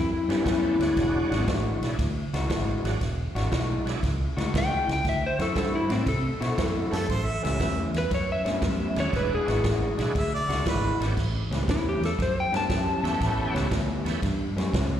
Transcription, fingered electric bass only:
0, 0, Header, 1, 2, 480
1, 0, Start_track
1, 0, Tempo, 509771
1, 911, Time_signature, 4, 2, 24, 8
1, 14123, End_track
2, 0, Start_track
2, 0, Title_t, "Fingered electric bass"
2, 0, Program_c, 0, 33
2, 0, Note_on_c, 0, 42, 96
2, 180, Note_off_c, 0, 42, 0
2, 267, Note_on_c, 0, 43, 77
2, 378, Note_off_c, 0, 43, 0
2, 430, Note_on_c, 0, 42, 76
2, 658, Note_off_c, 0, 42, 0
2, 745, Note_on_c, 0, 38, 80
2, 857, Note_off_c, 0, 38, 0
2, 913, Note_on_c, 0, 28, 82
2, 1139, Note_off_c, 0, 28, 0
2, 1235, Note_on_c, 0, 32, 80
2, 1343, Note_off_c, 0, 32, 0
2, 1394, Note_on_c, 0, 33, 77
2, 1621, Note_off_c, 0, 33, 0
2, 1706, Note_on_c, 0, 35, 77
2, 1817, Note_off_c, 0, 35, 0
2, 1872, Note_on_c, 0, 38, 89
2, 2099, Note_off_c, 0, 38, 0
2, 2197, Note_on_c, 0, 37, 77
2, 2304, Note_off_c, 0, 37, 0
2, 2355, Note_on_c, 0, 32, 65
2, 2581, Note_off_c, 0, 32, 0
2, 2673, Note_on_c, 0, 32, 79
2, 2781, Note_off_c, 0, 32, 0
2, 2834, Note_on_c, 0, 28, 90
2, 3060, Note_off_c, 0, 28, 0
2, 3153, Note_on_c, 0, 32, 82
2, 3262, Note_off_c, 0, 32, 0
2, 3311, Note_on_c, 0, 35, 88
2, 3538, Note_off_c, 0, 35, 0
2, 3629, Note_on_c, 0, 35, 65
2, 3739, Note_off_c, 0, 35, 0
2, 3792, Note_on_c, 0, 37, 79
2, 4019, Note_off_c, 0, 37, 0
2, 4115, Note_on_c, 0, 38, 80
2, 4223, Note_off_c, 0, 38, 0
2, 4279, Note_on_c, 0, 37, 77
2, 4503, Note_off_c, 0, 37, 0
2, 4596, Note_on_c, 0, 37, 80
2, 4704, Note_off_c, 0, 37, 0
2, 4755, Note_on_c, 0, 38, 89
2, 4981, Note_off_c, 0, 38, 0
2, 5074, Note_on_c, 0, 42, 83
2, 5182, Note_off_c, 0, 42, 0
2, 5232, Note_on_c, 0, 43, 93
2, 5459, Note_off_c, 0, 43, 0
2, 5552, Note_on_c, 0, 45, 69
2, 5661, Note_off_c, 0, 45, 0
2, 5708, Note_on_c, 0, 48, 87
2, 5937, Note_off_c, 0, 48, 0
2, 6034, Note_on_c, 0, 47, 73
2, 6143, Note_off_c, 0, 47, 0
2, 6199, Note_on_c, 0, 42, 67
2, 6424, Note_off_c, 0, 42, 0
2, 6521, Note_on_c, 0, 42, 85
2, 6628, Note_off_c, 0, 42, 0
2, 6677, Note_on_c, 0, 33, 86
2, 6903, Note_off_c, 0, 33, 0
2, 7012, Note_on_c, 0, 37, 80
2, 7115, Note_off_c, 0, 37, 0
2, 7156, Note_on_c, 0, 40, 89
2, 7382, Note_off_c, 0, 40, 0
2, 7481, Note_on_c, 0, 40, 65
2, 7588, Note_off_c, 0, 40, 0
2, 7640, Note_on_c, 0, 42, 81
2, 7865, Note_off_c, 0, 42, 0
2, 7960, Note_on_c, 0, 43, 77
2, 8067, Note_off_c, 0, 43, 0
2, 8118, Note_on_c, 0, 42, 75
2, 8344, Note_off_c, 0, 42, 0
2, 8445, Note_on_c, 0, 39, 82
2, 8551, Note_off_c, 0, 39, 0
2, 8594, Note_on_c, 0, 28, 90
2, 8822, Note_off_c, 0, 28, 0
2, 8924, Note_on_c, 0, 32, 86
2, 9031, Note_off_c, 0, 32, 0
2, 9078, Note_on_c, 0, 33, 89
2, 9305, Note_off_c, 0, 33, 0
2, 9402, Note_on_c, 0, 35, 76
2, 9509, Note_off_c, 0, 35, 0
2, 9557, Note_on_c, 0, 38, 87
2, 9784, Note_off_c, 0, 38, 0
2, 9876, Note_on_c, 0, 37, 84
2, 9985, Note_off_c, 0, 37, 0
2, 10040, Note_on_c, 0, 32, 66
2, 10266, Note_off_c, 0, 32, 0
2, 10361, Note_on_c, 0, 32, 80
2, 10469, Note_off_c, 0, 32, 0
2, 10520, Note_on_c, 0, 33, 90
2, 10746, Note_off_c, 0, 33, 0
2, 10834, Note_on_c, 0, 37, 80
2, 10944, Note_off_c, 0, 37, 0
2, 10998, Note_on_c, 0, 40, 92
2, 11225, Note_off_c, 0, 40, 0
2, 11311, Note_on_c, 0, 40, 76
2, 11422, Note_off_c, 0, 40, 0
2, 11479, Note_on_c, 0, 42, 81
2, 11705, Note_off_c, 0, 42, 0
2, 11790, Note_on_c, 0, 43, 79
2, 11902, Note_off_c, 0, 43, 0
2, 11952, Note_on_c, 0, 42, 73
2, 12181, Note_off_c, 0, 42, 0
2, 12272, Note_on_c, 0, 40, 85
2, 12383, Note_off_c, 0, 40, 0
2, 12435, Note_on_c, 0, 33, 90
2, 12663, Note_off_c, 0, 33, 0
2, 12755, Note_on_c, 0, 37, 82
2, 12865, Note_off_c, 0, 37, 0
2, 12914, Note_on_c, 0, 38, 91
2, 13141, Note_off_c, 0, 38, 0
2, 13231, Note_on_c, 0, 40, 73
2, 13341, Note_off_c, 0, 40, 0
2, 13398, Note_on_c, 0, 43, 86
2, 13624, Note_off_c, 0, 43, 0
2, 13711, Note_on_c, 0, 42, 74
2, 13821, Note_off_c, 0, 42, 0
2, 13875, Note_on_c, 0, 37, 78
2, 14101, Note_off_c, 0, 37, 0
2, 14123, End_track
0, 0, End_of_file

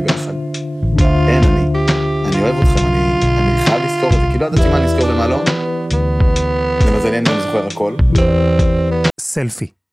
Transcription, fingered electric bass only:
0, 0, Header, 1, 2, 480
1, 0, Start_track
1, 0, Tempo, 895522
1, 525, Time_signature, 4, 2, 24, 8
1, 4879, End_track
2, 0, Start_track
2, 0, Title_t, "Fingered electric bass"
2, 0, Program_c, 0, 33
2, 443, Note_on_c, 0, 33, 95
2, 513, Note_off_c, 0, 33, 0
2, 529, Note_on_c, 0, 38, 102
2, 1384, Note_off_c, 0, 38, 0
2, 1406, Note_on_c, 0, 36, 75
2, 1681, Note_off_c, 0, 36, 0
2, 1727, Note_on_c, 0, 35, 78
2, 1933, Note_off_c, 0, 35, 0
2, 2202, Note_on_c, 0, 36, 78
2, 2340, Note_off_c, 0, 36, 0
2, 2449, Note_on_c, 0, 40, 95
2, 2859, Note_off_c, 0, 40, 0
2, 3170, Note_on_c, 0, 38, 85
2, 3784, Note_off_c, 0, 38, 0
2, 4286, Note_on_c, 0, 35, 99
2, 4355, Note_off_c, 0, 35, 0
2, 4371, Note_on_c, 0, 40, 105
2, 4879, Note_off_c, 0, 40, 0
2, 4879, End_track
0, 0, End_of_file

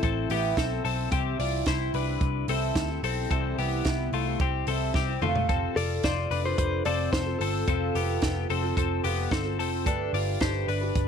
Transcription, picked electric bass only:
0, 0, Header, 1, 2, 480
1, 0, Start_track
1, 0, Tempo, 546448
1, 985, Time_signature, 4, 2, 24, 8
1, 9727, End_track
2, 0, Start_track
2, 0, Title_t, "Picked electric bass"
2, 0, Program_c, 0, 34
2, 24, Note_on_c, 0, 33, 86
2, 221, Note_off_c, 0, 33, 0
2, 260, Note_on_c, 0, 33, 99
2, 459, Note_off_c, 0, 33, 0
2, 501, Note_on_c, 0, 35, 83
2, 699, Note_off_c, 0, 35, 0
2, 742, Note_on_c, 0, 35, 81
2, 940, Note_off_c, 0, 35, 0
2, 980, Note_on_c, 0, 36, 89
2, 1179, Note_off_c, 0, 36, 0
2, 1223, Note_on_c, 0, 36, 86
2, 1421, Note_off_c, 0, 36, 0
2, 1462, Note_on_c, 0, 36, 98
2, 1660, Note_off_c, 0, 36, 0
2, 1702, Note_on_c, 0, 36, 102
2, 1900, Note_off_c, 0, 36, 0
2, 1941, Note_on_c, 0, 36, 94
2, 2139, Note_off_c, 0, 36, 0
2, 2179, Note_on_c, 0, 36, 97
2, 2378, Note_off_c, 0, 36, 0
2, 2416, Note_on_c, 0, 38, 75
2, 2616, Note_off_c, 0, 38, 0
2, 2659, Note_on_c, 0, 35, 83
2, 2858, Note_off_c, 0, 35, 0
2, 2903, Note_on_c, 0, 36, 90
2, 3100, Note_off_c, 0, 36, 0
2, 3144, Note_on_c, 0, 36, 83
2, 3341, Note_off_c, 0, 36, 0
2, 3385, Note_on_c, 0, 36, 94
2, 3581, Note_off_c, 0, 36, 0
2, 3621, Note_on_c, 0, 36, 87
2, 3819, Note_off_c, 0, 36, 0
2, 3863, Note_on_c, 0, 36, 91
2, 4060, Note_off_c, 0, 36, 0
2, 4102, Note_on_c, 0, 36, 91
2, 4300, Note_off_c, 0, 36, 0
2, 4338, Note_on_c, 0, 36, 77
2, 4538, Note_off_c, 0, 36, 0
2, 4581, Note_on_c, 0, 29, 91
2, 4976, Note_off_c, 0, 29, 0
2, 5060, Note_on_c, 0, 29, 81
2, 5259, Note_off_c, 0, 29, 0
2, 5302, Note_on_c, 0, 29, 89
2, 5500, Note_off_c, 0, 29, 0
2, 5538, Note_on_c, 0, 29, 88
2, 5738, Note_off_c, 0, 29, 0
2, 5780, Note_on_c, 0, 29, 84
2, 5979, Note_off_c, 0, 29, 0
2, 6022, Note_on_c, 0, 29, 92
2, 6220, Note_off_c, 0, 29, 0
2, 6259, Note_on_c, 0, 29, 77
2, 6458, Note_off_c, 0, 29, 0
2, 6502, Note_on_c, 0, 31, 86
2, 6700, Note_off_c, 0, 31, 0
2, 6742, Note_on_c, 0, 29, 95
2, 6940, Note_off_c, 0, 29, 0
2, 6982, Note_on_c, 0, 29, 89
2, 7180, Note_off_c, 0, 29, 0
2, 7222, Note_on_c, 0, 29, 93
2, 7420, Note_off_c, 0, 29, 0
2, 7463, Note_on_c, 0, 29, 91
2, 7660, Note_off_c, 0, 29, 0
2, 7702, Note_on_c, 0, 29, 96
2, 7900, Note_off_c, 0, 29, 0
2, 7943, Note_on_c, 0, 29, 96
2, 8140, Note_off_c, 0, 29, 0
2, 8178, Note_on_c, 0, 31, 76
2, 8423, Note_off_c, 0, 31, 0
2, 8423, Note_on_c, 0, 29, 87
2, 8662, Note_off_c, 0, 29, 0
2, 8662, Note_on_c, 0, 31, 94
2, 8860, Note_off_c, 0, 31, 0
2, 8898, Note_on_c, 0, 31, 88
2, 9097, Note_off_c, 0, 31, 0
2, 9143, Note_on_c, 0, 31, 97
2, 9340, Note_off_c, 0, 31, 0
2, 9379, Note_on_c, 0, 31, 88
2, 9577, Note_off_c, 0, 31, 0
2, 9621, Note_on_c, 0, 31, 96
2, 9727, Note_off_c, 0, 31, 0
2, 9727, End_track
0, 0, End_of_file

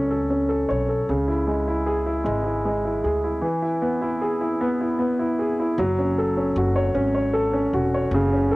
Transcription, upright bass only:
0, 0, Header, 1, 2, 480
1, 0, Start_track
1, 0, Tempo, 780234
1, 672, Time_signature, 6, 3, 24, 8
1, 5264, End_track
2, 0, Start_track
2, 0, Title_t, "Upright bass"
2, 0, Program_c, 0, 32
2, 0, Note_on_c, 0, 37, 76
2, 409, Note_off_c, 0, 37, 0
2, 433, Note_on_c, 0, 35, 78
2, 659, Note_off_c, 0, 35, 0
2, 670, Note_on_c, 0, 37, 88
2, 1367, Note_off_c, 0, 37, 0
2, 1389, Note_on_c, 0, 32, 91
2, 1847, Note_off_c, 0, 32, 0
2, 1871, Note_on_c, 0, 38, 67
2, 2098, Note_off_c, 0, 38, 0
2, 3554, Note_on_c, 0, 30, 91
2, 4009, Note_off_c, 0, 30, 0
2, 4034, Note_on_c, 0, 30, 96
2, 4259, Note_off_c, 0, 30, 0
2, 4272, Note_on_c, 0, 32, 85
2, 4727, Note_off_c, 0, 32, 0
2, 4757, Note_on_c, 0, 28, 81
2, 4980, Note_off_c, 0, 28, 0
2, 4991, Note_on_c, 0, 30, 103
2, 5264, Note_off_c, 0, 30, 0
2, 5264, End_track
0, 0, End_of_file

